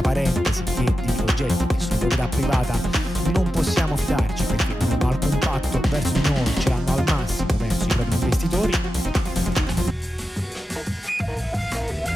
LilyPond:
<<
  \new Staff \with { instrumentName = "Analog synth lead" } { \time 4/4 \key f \phrygian \tempo 4 = 145 f'16 f16 f16 f'16 f16 f16 f'16 f16 f16 f'16 f16 f16 f16 f'16 f16 f16 | c'16 f16 f16 f'16 f16 f16 f16 ees'16 f16 f'16 f16 f16 ees'16 f16 f'16 f16 | aes'16 c'16 c'16 aes'16 c'16 c'16 aes'16 c'16 c'16 aes'16 c'16 c'16 c'16 aes'16 c'16 c'16 | f'16 c'16 c'16 aes'16 c'16 c'16 c'16 ges'16 c'16 f'16 c'16 c'16 des'16 c'16 des'16 c'16 |
f'16 f16 f16 f'16 f16 f16 f'16 f16 f16 f'16 f16 f16 f16 f'16 f16 f16 | c'16 f16 f16 f'16 f16 f16 f16 ees'16 f16 f'16 f16 f16 ees'16 f16 f'16 f16 | }
  \new Staff \with { instrumentName = "Synth texture" } { \time 4/4 \key f \phrygian <f c'>1~ | <f c'>1 | ees'1~ | ees'1 |
<f c'>1~ | <f c'>1 | }
  \new Staff \with { instrumentName = "Acid bass" } { \clef bass \time 4/4 \key f \phrygian f16 f16 f16 aes16 f'16 ges'16 r16 c'16 aes16 ges16 f16 aes16 r16 c'16 f16 c'16 | f16 f16 f16 aes16 f'16 ges'16 r16 c'16 aes16 ges16 f16 aes16 r16 c'16 f16 c'16 | f16 f16 f16 aes16 f'16 ges'16 r16 c'16 aes16 ges16 f16 aes16 r16 c'16 f16 c'16 | f16 f16 f16 aes16 f'16 ges'16 r16 c'16 aes16 ges16 c'16 f16 r16 aes16 f16 ges16 |
f16 f16 f16 aes16 f'16 ges'16 r16 c'16 aes16 ges16 f16 aes16 r16 c'16 f16 c'16 | f16 f16 f16 aes16 f'16 ges'16 r16 c'16 aes16 ges16 f16 aes16 r16 c'16 f16 c'16 | }
  \new Staff \with { instrumentName = "Analog synth bass" } { \clef bass \time 4/4 \key f \phrygian r8 f,,16 f,16 r8 f,,16 f,,16 r8 f,,16 f,,16 r8 f,16 c,16 | r8 f,,16 f,,16 r8 c,16 f,,16 r8 f,,16 f,,16 r8 aes,,16 aes,,16 | r8 f,,16 f,16 r8 f,,16 f,,16 r8 f,,16 f,,16 r8 f,16 c,16 | r8 f,,16 f,,16 r8 c,16 f,,16 r8 f,16 f,,16 r8 c,16 f,,16 |
r8 f,,16 f,16 r8 f,,16 f,,16 r8 f,,16 f,,16 r8 f,16 c,16 | r8 f,,16 f,,16 r8 c,16 f,,16 r8 f,,16 f,,16 r8 aes,,16 aes,,16 | }
  \new DrumStaff \with { instrumentName = "Drums" } \drummode { \time 4/4 <hh bd>16 hh16 hho16 hh16 <hc hh bd>16 hh16 hho16 hh16 <hh bd>16 hh16 hho16 hh16 <hc hh bd>16 hh16 hho16 hh16 | <hh bd>16 hh16 hho16 hh16 <hc hh bd>16 hh16 hho16 hh16 <hc hh bd>16 hho16 hho16 hh16 <hc hh bd>16 hh16 hho16 hh16 | <hh bd>16 hh16 hho16 hh16 <hc hh bd>16 hh16 hho16 hh16 <hh bd>16 hh16 hho16 hh16 <hc hh bd>16 hh16 hho16 hh16 | <hh bd>16 hh16 hho16 hh16 <hc hh bd>16 hh16 hho16 hh16 <hh bd sn>16 <hho sn>16 hho16 <hh sn>16 <hc hh bd sn>16 <hh sn>16 <hho sn>16 <hh sn>16 |
<hh bd cymr>16 hh16 hho16 hh16 <hc hh bd cymr>16 hh16 hho16 hh16 <hh bd cymr>16 hh16 hho16 hh16 <hc hh bd cymr>16 hh16 hho16 hh16 | <hh bd cymr>16 hh16 hho16 hh16 <hc hh bd cymr>16 hh16 hho16 hh16 <hc hh bd cymr>16 hho16 hho16 hh16 <hc hh bd cymr>16 hh16 hho16 hh16 | }
>>